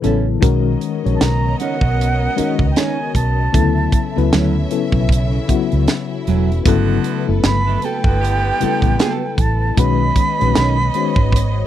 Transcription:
Already playing: C#3 F#3 B3 D#4 E4 G#4 A4 B4
0.02 A1 C#3 F#3 B3 C#4 E4 A4, closed hi-hat
0.06 A4
0.41 B1 D#3 G#3 B3 C#4 F#4 A#4 C#5 D#5, kick, closed hi-hat
0.81 closed hi-hat
1.03 A#1 C#3 G#3 C#4 F#4 C#5, closed hi-hat
1.10 D#3
1.15 A5
1.21 B1 A#5, snare, closed hi-hat
1.60 C#4 D#4 A#4 F#5, closed hi-hat
1.81 B1, kick
2.01 closed hi-hat
2.36 D#3 G#3 C#4 D#4 F#4 A#4, muted fingered electric bass stroke, closed hi-hat
2.59 C#2, kick
2.71 G5
2.76 C#4 D#4 A#4 G#5, snare, closed hi-hat
3.15 B1 A5, kick, closed hi-hat
3.53 D2 C#3 F#3 B3 C#4 E4 A4 E5, kick, closed hi-hat
3.92 kick, closed hi-hat
4.16 C#2 C#3 F#3 B3 E4 B4, closed hi-hat
4.33 D2 F#3 C#4 E4, snare, closed hi-hat
4.71 C#3 F#3 B3 E4 A4, closed hi-hat
4.92 B1, kick
5.09 kick, closed hi-hat
5.48 C#3 F#3 B3 E4 F#4, muted fingered electric bass stroke, kick, closed hi-hat
5.72 C#2, closed hi-hat
5.88 muted nylon-string guitar stroke, snare, closed hi-hat
6.27 E1 F#3 C#4 E4, closed hi-hat
6.52 closed hi-hat
6.65 G1 C#3 D3 F#3 A3 B3 E4 F#4 A4 B4, kick, closed hi-hat
7.04 closed hi-hat
7.28 F#1 C#3 F#3 B3 E4 A4
7.44 G1 B5, snare, closed hi-hat
7.67 B2 A3 D4
7.82 B3 F#4 A4 G5, closed hi-hat
8.04 G1 D3 B3 F#4, kick
8.21 D3 B3 G4, closed hi-hat
8.60 C#3 G3 A3 B3 E4 F#4 A4, muted fingered electric bass stroke, closed hi-hat
8.67 B3
8.82 A1, kick, closed hi-hat
8.99 B3 F#4 A4, snare, closed hi-hat
9.38 A1 A5, kick, closed hi-hat
9.77 B1 D#3 G#3 B3 C#4 F#4 B4 C#5 D#5 B5, kick, closed hi-hat
10.16 kick, closed hi-hat
10.40 A#1 D#3 G#3 C#4 F#4 B4, closed hi-hat
10.55 B1 C#4 D#4 A#4, snare, closed hi-hat
10.94 D#3 G#3 C#4 F#4 C5, closed hi-hat
11.03 C#5
11.16 G#1, kick
11.32 kick, closed hi-hat

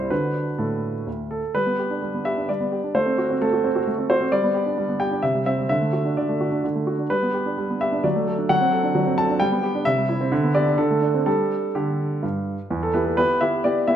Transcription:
Already playing: C2 G3 E4 G4 C5 D5
0.10 D3 D4 F#4 B4
0.58 A2 A4
1.07 D2
1.31 A4
1.55 G3 B4
1.66 B3
1.79 G4
1.91 D4
2.02 G3
2.14 B3
2.25 G4 E5
2.37 D4
2.49 G3 D5
2.60 B3
2.72 G4
2.84 D4
2.95 A3 C5
3.06 C4
3.18 F#4
3.30 C4
3.42 A3 A4
3.53 F#4
3.64 C4
3.76 F#4
3.87 A3
3.98 C4
4.10 F#4 C5
4.21 C4
4.32 G3 D5
4.44 B3
4.54 G4
4.66 D4
4.78 G3
4.89 B3
5.00 G4 G5
5.11 D4
5.22 C3 E5
5.34 G3
5.46 C4 E5
5.58 G3
5.69 D3 E5
5.81 A3
5.93 F#4
6.05 D4
6.17 D3 D5
6.29 A3
6.41 F#4
6.52 D4
6.64 D3
6.75 A3
6.87 F#4
6.99 D4
7.10 G3 B4
7.23 B3
7.34 G4
7.46 D4
7.58 G3
7.70 B3
7.81 G4 E5
7.92 D4
8.04 F#3 D5
8.16 A3
8.28 A4
8.38 D4
8.49 F#3 F#5
8.61 C4
8.72 A4
8.83 D4
8.95 F#3
9.06 C4
9.18 A4 A5
9.30 D4
9.40 G3 G5
9.52 B3
9.63 G4
9.75 D4
9.85 C3 E5
9.97 G3
10.09 E4
10.21 C4
10.32 D3
10.43 B3
10.55 G4 D5
10.67 D4
10.78 D3 A4
10.91 A3
11.02 D4
11.14 C4
11.26 G3 D4 G4 A4
11.75 D3 G4
12.23 G2
12.70 E2
12.83 A4
12.94 B3 E4 G4 B4
13.05 A4
13.17 B3 E4 G4 B4
13.41 B3 E4 G4 E5
13.64 B3 E4 G4 D5
13.87 B3 E4 G4 E5

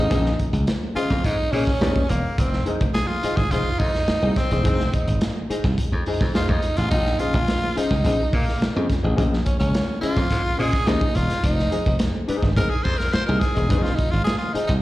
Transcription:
Already playing: D#4
0.10 A#1 C#4 G#4 C5 D#5, kick, closed hi-hat
0.25 snare
0.39 kick, closed hi-hat
0.53 C#2, closed hi-hat
0.67 snare, closed hi-hat
0.95 C#4 F4 G#4 C5 D#5, muted slap bass stroke, closed hi-hat
1.10 F2, kick, snare
1.24 G#2 D#4, kick, closed hi-hat
1.51 A#2 C#4 G#4 C5 D#5, open hi-hat
1.67 kick, snare
1.81 D#2 C#4 G#4 C5 D#5, snare, closed hi-hat
1.96 kick
2.09 E1 A#3, closed hi-hat
2.38 F1 C4, kick, closed hi-hat
2.53 snare
2.65 D#4 G#4 C5 D#5, closed hi-hat
2.81 F1, kick, closed hi-hat
2.94 G#4, snare, closed hi-hat
3.07 F4
3.23 D#4 G#4 C5 D#5, muted slap bass stroke, closed hi-hat
3.36 G#1 G#4, kick, snare
3.51 F1 D#4 F4 G#4 C5 D#5, kick, closed hi-hat
3.79 F2 D#4, kick, open hi-hat
3.95 snare
4.08 muted slap bass stroke, snare, closed hi-hat
4.22 C2 D#4 G#4 C5 D#5
4.36 C4, kick, snare, closed hi-hat
4.50 E1 D#4 G#4 C5 D#5, closed hi-hat
4.64 F1 D#4 G#4 C5 D#5, kick, closed hi-hat
4.80 snare
4.93 D#4, kick, closed hi-hat
5.08 G#1, closed hi-hat
5.21 snare, closed hi-hat
5.50 D#4 G#4 C5 D#5, muted slap bass stroke, closed hi-hat
5.64 C2, kick, snare
5.78 kick, closed hi-hat
5.92 F2
6.06 D#4 G#4 C5 D#5, open hi-hat
6.21 F2, kick, snare
6.34 D#4 F4 G#4 C5 D#5, snare, closed hi-hat
6.49 F2 D#4, kick
6.62 closed hi-hat
6.76 A1 F4, closed hi-hat
6.91 A#1 D#4, kick, closed hi-hat
7.06 snare
7.19 C#4 F4 G#4 C5 D#5, closed hi-hat
7.34 A#1, kick, closed hi-hat
7.48 snare, closed hi-hat
7.76 C#4 D#4 G#4 C5 D#5, muted slap bass stroke, closed hi-hat
7.91 C#2, kick, snare
8.04 A#1 C#4 G#4 C5 D#5, kick, closed hi-hat
8.33 A#2 A#3, kick, open hi-hat
8.48 snare
8.61 muted slap bass stroke, snare, closed hi-hat
8.75 F2 C#4 G#4 C5 D#5
8.90 kick, snare, closed hi-hat
9.03 A1 C#4 G#4 C5 D#5
9.16 A#1 C#4 G#4 C5 D#5, kick, closed hi-hat
9.33 snare
9.45 C#4, kick, closed hi-hat
9.59 C#2 C#4, closed hi-hat
9.74 snare, closed hi-hat
10.01 C#4 F4 G#4 C5 D#5, muted slap bass stroke, closed hi-hat
10.17 F2, kick, snare
10.31 G#2, kick, closed hi-hat
10.58 A#2 C#4 G#4 C5 D#5, open hi-hat
10.73 kick, snare
10.86 D#2 C#4 D#4 G#4 C5 D#5, snare, closed hi-hat
11.01 kick
11.15 E1 F4, closed hi-hat
11.30 snare, closed hi-hat
11.44 F1 D#4, kick, closed hi-hat
11.59 snare
11.71 D#4 G#4 C5 D#5, closed hi-hat
11.86 F1, kick, closed hi-hat
11.99 snare, closed hi-hat
12.28 D#4 G#4 C5 D#5, muted slap bass stroke, closed hi-hat
12.43 G#1, kick, snare
12.56 F1 D#4 G#4 A#4 C5 D#5, kick, closed hi-hat
12.70 G#4
12.83 F2 C5, kick, open hi-hat
12.97 A#4, snare
13.12 C5, muted slap bass stroke, snare, closed hi-hat
13.26 C2 D#4 G#4 A#4 C5 D#5
13.40 G#4, kick, snare, closed hi-hat
13.55 E1 D#4 G#4 C5 D#5, closed hi-hat
13.69 F1 D#4 G#4 C5 D#5, kick, closed hi-hat
13.82 F4, snare
13.95 D#4, kick, closed hi-hat
14.11 G#1 F4
14.24 G#4, snare, closed hi-hat
14.38 F4
14.53 D#4 G#4 C5 D#5, muted slap bass stroke, closed hi-hat
14.67 C2 D#4, kick, snare

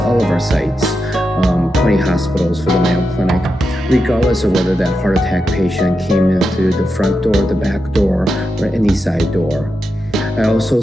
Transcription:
Already playing: G#1 G#2 C4 D#4 F#4 G#4 C5
0.20 C4 D#4 G#4, closed hi-hat
0.51 C2, kick, closed hi-hat
0.81 G#1 D#4 F#4 G#4 C5 D#5, snare, closed hi-hat
1.12 F#4 C#5, closed hi-hat
1.43 C2, kick, closed hi-hat
1.74 C#2 C#3 D#4 E4 F#4 B4 D#5, kick, closed hi-hat
1.80 E3
2.05 closed hi-hat
2.37 D#2, closed hi-hat
2.67 B1 E4 F#4 B4 F#5, snare
2.83 snare
3.29 B1, floor tom
3.45 floor tom
3.60 C#2 E3 B3 D#4, kick, crash
3.85 F4
3.91 F#4, closed hi-hat
4.23 G#4, kick, closed hi-hat
4.54 B1, snare, closed hi-hat
4.85 B4, closed hi-hat
5.16 E1 F#5, kick, closed hi-hat
5.46 F#1 A3 E4 G#4, kick, closed hi-hat
5.78 D#5, closed hi-hat
6.10 C#5, closed hi-hat
6.41 E1 G#3 A3 E4, snare, closed hi-hat
6.71 B4, closed hi-hat
7.03 B1 A4, closed hi-hat
7.34 C#2 E3 B3 D#4 G#4, kick, closed hi-hat
7.64 closed hi-hat
7.95 kick, closed hi-hat
8.27 G#1 F#3 C4 D#4, snare, closed hi-hat
8.57 closed hi-hat
8.89 F#1, kick, closed hi-hat
9.20 G#1 G#3 C#4 E4, kick, closed hi-hat
9.50 closed hi-hat
9.82 closed hi-hat
10.13 G#1 F#3 C4 D#4, snare, closed hi-hat
10.44 C5, closed hi-hat

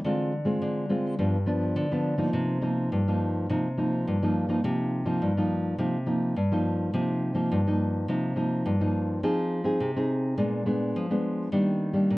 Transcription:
0.04 D3 G#3 C4 F4
0.45 G#3 C4 F4
0.62 D3
0.90 G#3 C4 F4
1.19 G2 F3 B3 D4
1.46 F3 B3 D4
1.76 D3
1.91 F3 B3 D4
2.18 F3 A#3 D#4
2.33 C3
2.62 F3 A#3 D#4
2.92 G2
3.08 F3 A#3 D#4
3.49 C3 F3 A#3 D#4
3.77 F3 A#3 D#4
4.07 G2
4.22 F3 A#3 D#4
4.48 F3 A#3 D#4
4.63 C3 F3 A#3 D#4
5.05 F3 A#3 D#4
5.21 G2
5.37 F3 A#3 D#4
5.78 C3 F3 A#3 D#4
6.06 F3 A#3 D#4
6.36 G2
6.52 F3 A#3 D#4
6.94 C3 F3 A#3 D#4
7.35 F3 A#3 D#4
7.52 G2
7.67 F3 A#3 D#4
8.08 C3 F3 A#3 D#4
8.36 F3 A#3 D#4
8.66 G2
8.81 F3 A#3 D#4
9.23 F3 C4 D#4 G#4
9.64 C4 D#4 G#4
9.80 C3
9.96 C4 D#4 G#4
10.37 A#2 G#3 B3 D4
10.66 G#3 B3 D4
10.96 F3
11.11 G#3 B3 D4
11.52 D#3 G3 A#3 D4
11.94 G3 A#3 D4
12.11 A#2

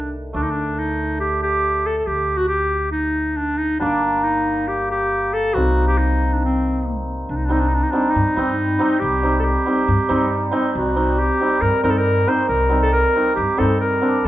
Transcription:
Already playing: C2 D#3 G3 A3 D4
0.33 D2 A3 D4 D5
0.43 D#4
0.51 D4
0.78 D#4
1.20 G4
1.43 G4
1.86 A4
1.97 A4
2.06 D2 G4
2.37 F#4
2.48 G4
2.91 D#4
3.37 D4
3.58 D#4
3.79 G1 G3 A#3 D4 D5
4.24 D#4
4.68 G4
4.91 G4
5.33 A4
5.54 C2 G3 C4 D#4 F#4
5.88 G4
5.98 D#4
6.33 D4
6.45 C4
7.29 C2 D4
7.36 D#4
7.45 G3 D4
7.50 C4 D#4
7.60 D4
7.68 D#4
7.74 D4
7.83 D#4
7.90 G3 C4 D4 D#4
8.10 D#4
8.16 G2
8.36 G2 G3 C4 D#4
8.79 G3 C4 D#4
8.99 C2 G4
9.23 G3 C4 D#4
9.40 G4 A4
9.66 G3 C4 D#4
9.88 G2
10.09 G2 G3 C4 D#4
10.51 G3 C4 D#4
10.75 C2 F#4
10.96 G3 C4 D#4
11.19 G4
11.41 G3 C4 D#4
11.61 G2 A#4
11.83 G2 G3 C4 D#4 A#4
11.90 A4
11.97 A#4
12.27 G3 C4 D#4 C5
12.49 C2 A#4
12.69 G3 C4 D#4
12.81 A4 A#4
12.92 A#4
13.15 G3 C4 D#4
13.36 G2 G4
13.57 G2 G3 C4 D#4 A4
13.80 A#4
14.01 G3 C4 D4

